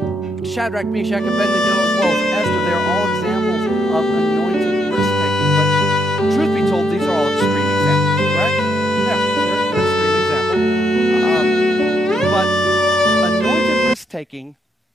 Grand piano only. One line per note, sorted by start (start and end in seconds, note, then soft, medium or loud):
0.02 2.41 F#2 soft
0.41 1.07 F#3 soft
0.83 1.48 A3 soft
1.23 1.64 B3 soft
1.63 2.28 A3 soft
2.03 2.69 D4 soft
2.45 4.93 F#2 soft
2.86 3.51 F#3 soft
3.27 3.92 A3 soft
3.68 4.10 B3 soft
4.09 4.80 A3 soft
4.54 4.97 D4 soft
4.98 7.36 G2 soft
5.40 6.04 D3 soft
5.81 6.44 G3 soft
6.21 6.61 A3 soft
6.62 7.25 G3 soft
7.01 7.64 D4 soft
7.41 9.72 G2 soft
7.80 8.42 D3 soft
8.19 8.82 G3 soft
8.58 8.97 A3 soft
8.97 9.60 G3 soft
9.36 9.76 D4 soft
9.76 12.19 F#2 soft
10.16 10.79 F#3 soft
10.56 11.20 A3 soft
10.95 11.37 B3 soft
11.36 12.06 A3 soft
11.79 12.47 D4 soft
12.22 13.94 F#2 soft
12.65 13.29 F#3 soft
13.05 13.69 A3 soft
13.45 13.85 B3 soft
13.85 13.94 A3 soft